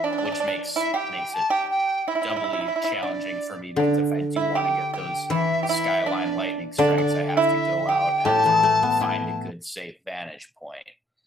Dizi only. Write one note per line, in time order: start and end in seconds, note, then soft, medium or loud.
0.04 0.60 D5 medium
0.78 0.99 E5 medium
0.97 1.35 G5 medium
1.34 1.52 A5 medium
1.50 1.70 G5 medium
1.71 2.09 G5 medium
2.08 2.64 E5 medium
2.64 3.05 E5 medium
3.03 3.60 D5 medium
3.79 3.97 D5 medium
4.37 4.58 E5 medium
4.57 4.94 G5 medium
4.95 5.30 G5 medium
5.33 5.67 E5 medium
5.69 6.09 E5 medium
6.08 6.62 D5 medium
6.79 6.96 D5 medium
6.98 7.29 D5 medium
7.27 7.37 G5 medium
7.35 7.91 E5 loud
7.90 8.26 G5 medium
8.25 9.39 A5 loud